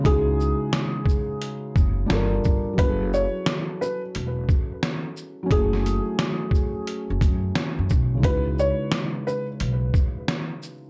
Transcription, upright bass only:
X:1
M:4/4
L:1/16
Q:"Swing 16ths" 1/4=88
K:C#m
V:1 name="Upright bass" clef=bass
C,,3 z6 z F,,,2 =G,,,2 G,,, z | F,,,3 z4 z E,,,2 z6 | F,,,3 z6 F,,, F,,2 z F,, B,,,2 | C,,3 z4 z B,,,2 z6 |]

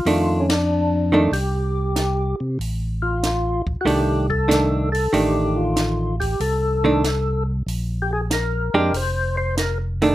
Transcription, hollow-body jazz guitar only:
X:1
M:4/4
L:1/8
Q:"Swing" 1/4=94
K:Fmix
V:1 name="Hollow-body jazz guitar"
[E,A,D] z2 [E,A,D] z4 | z4 [E,A,D] z [E,A,D] z | [E,A,D]3 z2 [E,A,D] z2 | z3 [_A,DG] z3 [E,=A,D] |]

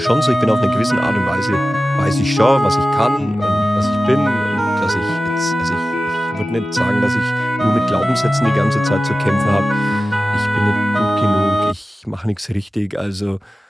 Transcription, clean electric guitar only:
X:1
M:4/4
L:1/8
Q:1/4=143
K:B
V:1 name="Clean electric guitar"
B,, D B, B D B D C, | C, D C G D G D G,, | G,, D B, G D G D G | E, E B, G E G E G |
[B,,B] B, B D F, B D C, | [C,G] C G D G, G D G,, | [G,,G] B, G D G, G D G |]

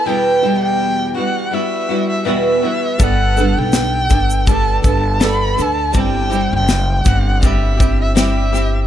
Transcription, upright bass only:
X:1
M:4/4
L:1/16
Q:"Swing 16ths" 1/4=81
K:G
V:1 name="Upright bass" clef=bass
z16 | G,,,3 B,,,3 G,,,4 G,,,4 D,,2 | G,,,3 F,,,3 G,,,8- G,,,2 |]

